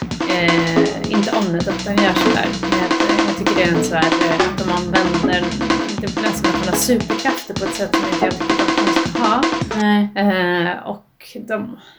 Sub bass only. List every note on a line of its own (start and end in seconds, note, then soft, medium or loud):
0.39 0.47 A1 medium
0.58 1.03 A1 loud
1.60 1.87 B1 loud
1.88 1.96 B1 medium
2.07 2.52 B1 loud
2.53 2.70 B1 loud
2.72 2.80 B1 medium
3.37 3.45 B1 medium
3.56 4.01 B1 loud
4.30 4.41 F#1 loud
4.39 4.50 D#2 medium
4.49 4.57 B1 medium
4.58 4.85 C#2 loud
4.86 4.94 C#2 medium
5.05 5.50 C#2 loud
5.51 5.68 C#2 loud
5.70 5.78 C#2 medium
6.35 6.44 C#2 medium
6.54 6.99 C#2 loud
7.56 7.83 F#1 loud
7.85 7.93 F#1 medium
8.03 8.48 F#1 loud
8.50 8.66 F#1 loud
8.68 8.77 F#1 medium
9.33 9.42 F#1 medium
9.52 9.81 F#1 loud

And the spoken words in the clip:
eh, inte om när doktorn gör sådär. Med, eh, jag tycker det är en så här, eh, att de använder, det blir som att han har superkrafter på ett sätt som inte jag tycker doktorn ska ha. Eh, och de,